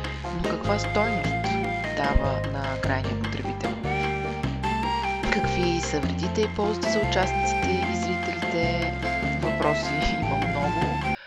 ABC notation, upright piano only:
X:1
M:4/4
L:1/8
Q:1/4=150
K:F
V:1 name="Upright piano"
[_A,_Ac] [F,Ff] [A,Ac] [A,Ac]2 [A,Ac]2 [G,Gg] | [G,Gg]2 [Cc_e] [Cce]2 [Cce]2 [B,Bd]- | [B,Bd] [G,Gg] [B,Bd] [B,Bd]2 [B,Bd]2 [G,Gg] | [G,Gg]2 [B,Bc] [B,Bc]2 [B,Bc]2 [A,Ac]- |
[A,Ac] [F,Ff] [A,Ac] [A,Ac]2 [A,Ac]2 [F,Ff] | [F,Ff]2 [A,Ac] [A,Ac]2 [A,Ac]2 [A,Ac] | [K:Dm] [A,Aa] [F,Ff]2 [A,Aa]2 [Fff']2 [Ccc'] |]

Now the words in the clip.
но каква стойност дава на крайния потребител? Какви са вредите и ползите за участниците и зрителите? Въпроси има много.